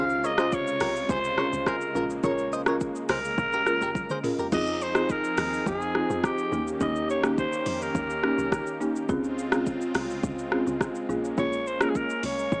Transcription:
Already playing: C#2 C3 C#3 G#3 C#4 F4 G#4 C5 F5
0.10 shaker
0.24 A#4 C#5 D#5, shaker
0.38 C#4 F4 G#4 C5, cross-stick, shaker
0.52 C#5, kick, shaker
0.67 shaker
0.80 C2 G4 A#4, cross-stick, open hi-hat, shaker
0.96 shaker
1.09 C#2 G#4 C5, kick, shaker
1.24 shaker
1.37 C#4 F4 G#4 A#4 C5 C#5, cross-stick
1.53 C#2, shaker
1.66 G#4 A#4 C5, kick, cross-stick, shaker
1.81 shaker
1.95 A#1 C#3 A#3 C#4 F4 G#4 A#4, shaker
2.10 shaker
2.23 A#1 C#4 F4 G#4 A#4 C#5, kick, shaker
2.38 shaker
2.53 C5 D#5, shaker
2.66 C#4 F4 G#4 A#4 C#5, cross-stick, shaker
2.81 kick, shaker
2.95 shaker
3.09 C2 G#4 A#4 C5, cross-stick, open hi-hat, shaker
3.25 shaker
3.38 A#1, kick, shaker
3.53 G4 A#4, shaker
3.66 C#4 F4 G#4 A#4, cross-stick, shaker
3.81 F1 G4 A#4, shaker
3.95 kick, high tom, shaker
4.10 G#4 C5, mid tom, shaker
4.24 C#4 F4 G#4 A#4, mid tom, open hi-hat, shaker
4.39 G4 A#4, floor tom, shaker
4.52 F2 F3 C4 D#4 F4 G#4 D#5, kick, crash, shaker
4.67 shaker
4.81 C5, shaker
4.95 C4 D#4 F4 G#4, cross-stick, shaker
5.09 A#4, kick, shaker
5.24 shaker
5.38 D#2, cross-stick, open hi-hat, shaker
5.53 shaker
5.66 F2 G#4, kick, shaker
5.82 shaker
5.95 C4 D#4 F4 G#4, cross-stick
6.10 F2, shaker
6.24 G4, kick, cross-stick, shaker
6.38 shaker
6.52 D#2 D#3 A#3 C#4 D#4 G4, shaker
6.67 shaker
6.81 D#2 A#3 C#4 D#4 G4 D#5, kick, shaker
6.96 shaker
7.10 C#5, shaker
7.24 A#3 C#4 D#4 G4, cross-stick, shaker
7.38 C5, kick, shaker
7.53 shaker
7.66 F2, open hi-hat, shaker
7.82 A#4, shaker
7.95 D#2, kick, shaker
8.10 shaker
8.23 A#3 C#4 D#4 G4, cross-stick
8.38 C2, shaker
8.52 kick, cross-stick, shaker
8.67 shaker
8.80 A#3 C#4 D#4 G4, shaker
8.96 shaker
9.09 C#2 C#3 G#3 C4 C#4 F4 G#4, kick, shaker
9.24 shaker
9.38 shaker
9.52 C4 C#4 F4 G#4, cross-stick, shaker
9.66 kick, shaker
9.81 shaker
9.95 C2, cross-stick, open hi-hat, shaker
10.10 shaker
10.23 C#2, kick, shaker
10.39 shaker
10.52 C4 C#4 F4 G#4, cross-stick
10.67 C#2, shaker
10.81 kick, cross-stick, shaker
10.95 shaker
11.09 A#1 A#3 C#4 F4 G#4, shaker
11.25 shaker
11.38 A#1 A#3 C#4 F4 G#4 C#5, kick, shaker
11.53 shaker
11.67 C5, shaker
11.81 A#3 C#4 F4 G#4 A#4, cross-stick, shaker
11.90 G#4
11.95 A#4, kick, shaker
12.10 shaker
12.23 C2 C#5, open hi-hat, shaker
12.39 shaker
12.52 A#1, kick, shaker

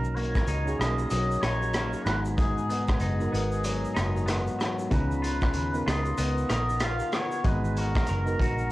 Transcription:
Already playing: B1 D#3 A#3 C#4 D#4 F#4 A#4
0.04 shaker
0.15 A#3 C#5, closed hi-hat, shaker
0.35 kick, cross-stick, shaker
0.47 C#2 D#4, closed hi-hat, shaker
0.65 C#4 D#4 F#4 G#4, shaker
0.79 B1 A#3 C#4 D#4 F#4 A#4 D#5, cross-stick, closed hi-hat, shaker
0.98 shaker
1.10 B1 F#3 D#5, closed hi-hat, shaker
1.31 shaker
1.41 A#1 D#4 C#5, cross-stick, closed hi-hat, shaker
1.62 shaker
1.74 A#3, cross-stick, closed hi-hat, shaker
1.93 shaker
2.04 G#1 G#2 B3 D#4 F#4 B4 A#5, cross-stick, closed hi-hat, shaker
2.25 shaker
2.37 G#2 G#4, kick, closed hi-hat, shaker
2.58 shaker
2.69 B3, closed hi-hat, shaker
2.88 kick, cross-stick, shaker
3.00 F#1 D#4 G#4, closed hi-hat, shaker
3.20 B3 D#4 F#4 A#4, shaker
3.32 G#1 B3 D#4 F#4 A#4, closed hi-hat, shaker
3.52 shaker
3.64 F#3, closed hi-hat, shaker
3.84 shaker
3.95 F#1 D#4, cross-stick, closed hi-hat, shaker
4.17 shaker
4.26 B3, cross-stick, closed hi-hat, shaker
4.47 shaker
4.59 F#3, cross-stick, closed hi-hat, shaker
4.79 shaker
4.90 C#2 C#3 B3 D#4 F4 B4 A#5, kick, closed hi-hat, shaker
5.11 shaker
5.22 F4, closed hi-hat, shaker
5.42 kick, cross-stick, shaker
5.54 D#2, closed hi-hat, shaker
5.73 B3 D#4 F4 A#4, shaker
5.85 C#2 B3 D#4 F4 A#4 D#5, cross-stick, closed hi-hat, shaker
6.05 shaker
6.18 C#2 B3, closed hi-hat, shaker
6.37 shaker
6.49 A#1 A#4 D#5, cross-stick, closed hi-hat, shaker
6.69 shaker
6.80 F4 F5, cross-stick, closed hi-hat, shaker
6.99 shaker
7.12 B3 C#5, cross-stick, closed hi-hat, shaker
7.31 shaker
7.44 G#1 G#3 B3 D#4 F#4 B4 A#5, kick, closed hi-hat, shaker
7.65 shaker
7.77 F#4 A#4, closed hi-hat, shaker
7.95 kick, cross-stick, shaker
8.07 F#1 A#4, closed hi-hat, shaker
8.25 B3 D#4 F#4 A#4, shaker
8.38 A#1 B3 D#4 F#4 A#4, kick, closed hi-hat, shaker
8.42 F#4
8.58 shaker

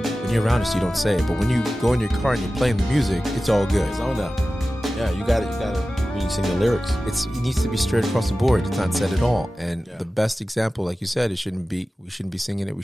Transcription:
Already playing: A2 G3 B3 F#5 B5 D6
0.04 E3 G3 B3 D4 F#4, snare, closed hi-hat
0.15 muted fingered electric bass stroke
0.27 A1, snare, closed hi-hat
0.50 E3 G3 B3 D4 E4 G4, muted fingered electric bass stroke, kick, closed hi-hat
0.61 G1
0.73 closed hi-hat
0.95 A1 D4, closed hi-hat
1.18 A#1 F3 G#3 C4 D#4 G4 G5 C6 D#6, kick, closed hi-hat
1.42 kick, closed hi-hat
1.53 A#2
1.64 F3 G#3 C4 D#4 F4, snare, closed hi-hat
1.76 muted fingered electric bass stroke
1.87 A#1, kick, closed hi-hat
2.10 F3 G#3 C4 D#4 G#4, muted fingered electric bass stroke, kick, high tom
2.20 G#1, high tom
2.35 snare
2.45 mid tom
2.54 A#1, snare
2.68 floor tom
2.78 A#1 F3 G#3 A#3 C4 D#4 G4 G5 C6 D#6, kick, crash
3.01 G#1, kick, closed hi-hat
3.24 F3 G#3 C4 D#4 G#4, snare, closed hi-hat
3.47 C#4, closed hi-hat
3.70 A#1 F3 G#3 C4 D#4 G4, kick, closed hi-hat
3.81 A#1
3.92 A#1, closed hi-hat
4.15 C4, closed hi-hat
4.27 G1
4.37 F1 D#3 A#3 C4 D4 G4 A#4 D6, kick, closed hi-hat
4.60 C2, kick, snare, closed hi-hat
4.83 D#3 A#3 C4 D4 G4, snare, closed hi-hat
5.06 kick, closed hi-hat
5.20 A#3
5.29 C2 D#3 A#3 C4 D4 F4, kick, closed hi-hat
5.41 C2
5.52 closed hi-hat
5.64 A#1
5.75 kick, snare, closed hi-hat
5.88 C#4
5.97 A1 G3 B3 D4 E4 F#4 F#5 B5, kick, closed hi-hat
6.10 D4
6.20 G1, kick, closed hi-hat
6.43 G3 B3 D4 E4 F#4, snare, closed hi-hat
6.56 C#4
6.66 closed hi-hat
6.88 A1 D3 G3 B3 E4 F#4, kick, snare, closed hi-hat
7.01 A1
7.11 A1, snare, closed hi-hat
7.34 closed hi-hat
7.45 D2
7.56 C2 G3 A#3 D4 F4 A4 F5 A5, kick, closed hi-hat
7.80 G2, kick, closed hi-hat
8.02 G3 A#3 D4 F4 C5, snare, closed hi-hat
8.25 kick, closed hi-hat
8.48 G2 G3 A#3 D4 F4 A#4, kick
8.59 G2, high tom
8.72 snare
8.82 F2, mid tom
8.95 snare
9.06 snare
9.16 A#1 F3 A#3 D4 F4 A#4 D5 F5, kick, crash

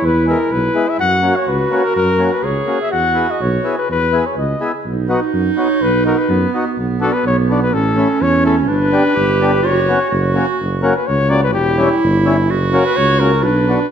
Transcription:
Already playing: E4
0.02 E2 B4
0.26 G#3 B3 E4 A#4
0.51 B1 B4
0.74 G#3 B3 E4
0.89 E5
1.00 F#2 F#4 F#5
1.22 A#3 C#4 F#4
1.36 C#5
1.48 C#2 B4
1.70 A#3 C#4 F#4
1.84 A#4
1.96 F#2 A#4
2.18 A#3 C#4 F#4
2.33 B4
2.43 C#2 G#4 C#5
2.66 A#3 C#4 F#4
2.82 E5
2.92 E2 F#4 F#5
3.14 B3 E4 G#4
3.31 D#5
3.41 B1 C#5
3.64 B3 E4 G#4
3.78 B4
3.89 E2 B4
4.12 B3 E4 G#4
4.26 C#5
4.37 C#2 D#5
4.60 B3 E4 G#4
4.85 B1 D#4
5.09 B3 D#4 F#4
5.33 F#2
5.56 B3 D#4 F#4 C#5
5.81 B1 B4
6.05 B3 D#4 F#4 A#4
6.19 B4
6.29 F#2 B3
6.54 B3 D#4 F#4
6.77 B1 B3
7.00 B3 D4 F#4 A4
7.13 B4
7.25 B1 C#5
7.49 B3 D4 F#4 D5
7.63 B4
7.73 A1 C#4 A4
7.96 A3 C#4 E4
8.21 E2 C#5
8.43 A3 C#4 E4 A4
8.68 G1 D4 B4
8.91 B3 D4 G4
9.15 G1 G4
9.40 B3 D4 G4
9.63 F#1 F#4 C#5
9.88 B3 C#4 F#4
10.10 F#1 F#4
10.34 A#3 C#4 F#4
10.60 F#1
10.82 A#3 C#4 F#4 A#4
10.96 B4
11.07 C#2 C#5
11.29 A#3 C#4 F#4 D5
11.43 B4
11.54 E1 E4 G4
11.77 G3 C#4 E4
12.03 G1
12.25 G3 C#4 E4
12.51 F#1 F#4
12.72 A#3 C#4 F#4 A#4
12.85 B4
12.97 C#2 C#5
13.20 A#3 C#4 F#4 A#4
13.44 B1 D4 B4
13.68 B3 D4 F#4

